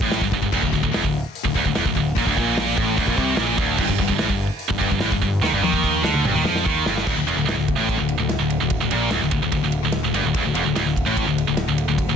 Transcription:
0.01 A1 A2, kick
0.12 snare, open hi-hat
0.21 G1 G2, kick
0.31 G1 G2, kick
0.42 G1 G2, kick
0.52 D1 D2, kick, crash
0.63 D1 D2, kick
0.72 D1 D2, kick, snare
0.83 D1 D2, kick
0.92 E1 E2, snare, open hi-hat
1.02 D1 D2, kick
1.35 open hi-hat
1.44 D1 D2, kick
1.54 D1 D2, kick
1.65 D1 D2, kick
1.75 E1 E2, snare, open hi-hat
1.85 D1 D2, kick
1.95 D1 D2, kick
2.15 A#1 A#2, kick, open hi-hat
2.26 D1 D2, kick
2.37 A#1 A#2, kick, snare
2.57 snare, open hi-hat
2.76 A1 A2, kick
2.98 D1 D2, kick, open hi-hat
3.08 A#1 A#2, kick
3.17 C2 C3, kick
3.37 A#1 A#2, snare, open hi-hat
3.58 D1 D2, kick
3.78 G1 G2, kick, crash
3.89 G1 G2, kick
3.99 G1 G2, kick, snare
4.10 G1 G2, kick
4.19 A1 A2, snare, open hi-hat
4.29 G1 G2, kick
4.59 open hi-hat
4.70 G1 G2, kick
4.79 G1 G2, kick
4.92 G1 G2, kick
5.00 A1 A2, snare, open hi-hat
5.12 G1 G2, kick
5.22 G1 G2, kick
5.41 D#2 D#3, snare
5.52 G1 G2
5.61 D#2 D#3, high tom
5.73 kick
5.84 kick
6.03 D2 D3, snare
6.14 mid tom
6.24 G1 G2, mid tom
6.34 D#2 D#3
6.44 F2 F3, snare
6.56 snare
6.66 D#2 D#3, kick
6.86 G1 G2, snare
6.98 snare
7.07 D1 D2, kick, crash
7.16 D1 D2
7.26 E1 E2, ride
7.37 D1 D2
7.47 D1 D2, snare, ride
7.56 D1 D2, snare
7.68 kick, ride
7.78 A1 A2
7.89 kick, ride
7.97 D1 D2
8.09 ride
8.18 D1 D2
8.29 snare, ride
8.40 D1 D2
8.50 ride
8.61 D1 D2
8.70 kick, ride
8.81 D1 D2
8.91 A#1 A#2, ride
9.11 D1 D2, snare, ride
9.21 D1 D2, snare
9.31 D1 D2, kick, ride
9.41 D1 D2
9.52 D1 D2, kick, ride
9.63 D1 D2
9.72 ride
9.83 D1 D2
9.92 snare, ride
10.03 D1 D2
10.13 G1 G2, ride
10.23 D1 D2
10.34 D1 D2, kick, ride
10.43 D1 D2
10.53 E1 E2, ride
10.64 D1 D2
10.75 D1 D2, snare, ride
10.84 D1 D2, snare
10.96 kick, ride
11.06 A1 A2
11.17 kick, ride
11.26 D1 D2
11.38 ride
11.47 D1 D2
11.57 snare, ride
11.68 D1 D2
11.78 ride
11.88 D1 D2
11.98 kick, ride
12.09 D1 D2

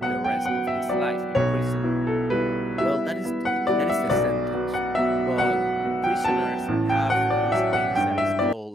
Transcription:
0.02 F#3 B3 F#4 F#5
0.24 G5
0.45 B3 F#4 F#5
0.67 E5
0.89 F#3 B3 F#4 D5
1.35 B1 B2 C#5
1.84 B3 E4
2.07 A4
2.30 G3 B3 E4 B4
2.78 G3 B3 E4 E5
3.25 B3 E4
3.45 F#5
3.67 G3 B3 E4 D5
3.89 E5
4.10 B1 B2 D5
4.53 B3 F#4
4.74 F#5
4.95 F#3 B3 F#4 E5
5.38 F#3 B3 F#4 F#5
5.84 B3 F#4
6.04 G5
6.24 F#3 B3 F#4 A5
6.68 A1 A2
6.89 G5
7.10 C#4 F#4 F#5
7.30 D5
7.52 F#3 C#4 F#4 E5
7.73 F#5
7.95 G2 G5
8.18 E5
8.39 B3 E4 D5

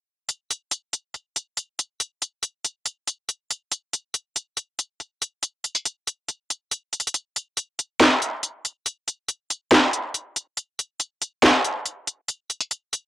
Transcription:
0.29 closed hi-hat
0.51 closed hi-hat
0.71 closed hi-hat
0.93 closed hi-hat
1.14 closed hi-hat
1.36 closed hi-hat
1.57 closed hi-hat
1.79 closed hi-hat
2.00 closed hi-hat
2.22 closed hi-hat
2.43 closed hi-hat
2.65 closed hi-hat
2.86 closed hi-hat
3.07 closed hi-hat
3.29 closed hi-hat
3.50 closed hi-hat
3.71 closed hi-hat
3.93 closed hi-hat
4.14 closed hi-hat
4.36 closed hi-hat
4.57 closed hi-hat
4.79 closed hi-hat
5.00 closed hi-hat
5.22 closed hi-hat
5.43 closed hi-hat
5.64 closed hi-hat
5.75 closed hi-hat
5.86 closed hi-hat
6.07 closed hi-hat
6.29 closed hi-hat
6.50 closed hi-hat
6.71 closed hi-hat
6.93 closed hi-hat
7.00 closed hi-hat
7.07 closed hi-hat
7.14 closed hi-hat
7.36 closed hi-hat
7.57 closed hi-hat
7.79 closed hi-hat
8.00 snare, clap, closed hi-hat
8.22 closed hi-hat
8.43 closed hi-hat
8.65 closed hi-hat
8.86 closed hi-hat
9.08 closed hi-hat
9.28 closed hi-hat
9.50 closed hi-hat
9.71 snare, clap, closed hi-hat
9.93 closed hi-hat
10.14 closed hi-hat
10.36 closed hi-hat
10.57 closed hi-hat
10.79 closed hi-hat
11.00 closed hi-hat
11.22 closed hi-hat
11.43 snare, clap, closed hi-hat
11.65 closed hi-hat
11.86 closed hi-hat
12.08 closed hi-hat
12.29 closed hi-hat
12.50 closed hi-hat
12.61 closed hi-hat
12.71 closed hi-hat
12.93 closed hi-hat

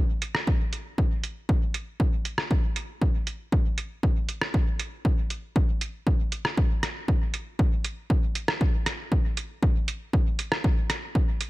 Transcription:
0.22 closed hi-hat
0.35 cross-stick
0.47 kick
0.73 closed hi-hat
0.98 kick
1.24 closed hi-hat
1.49 kick
1.74 closed hi-hat
2.00 kick
2.25 closed hi-hat
2.38 cross-stick
2.51 kick
2.76 closed hi-hat
3.02 kick
3.27 closed hi-hat
3.52 kick
3.78 closed hi-hat
4.03 kick
4.29 closed hi-hat
4.41 cross-stick
4.54 kick
4.79 closed hi-hat
5.05 kick
5.30 closed hi-hat
5.56 kick
5.81 closed hi-hat
6.07 kick
6.32 closed hi-hat
6.45 cross-stick
6.57 kick
6.83 cross-stick, closed hi-hat
7.08 kick
7.34 closed hi-hat
7.59 kick
7.84 closed hi-hat
8.10 kick
8.35 closed hi-hat
8.48 cross-stick
8.61 kick
8.86 cross-stick, closed hi-hat
9.12 kick
9.37 closed hi-hat
9.63 kick
9.88 closed hi-hat
10.13 kick
10.39 closed hi-hat
10.52 cross-stick
10.64 kick
10.90 cross-stick, closed hi-hat
11.15 kick
11.41 closed hi-hat

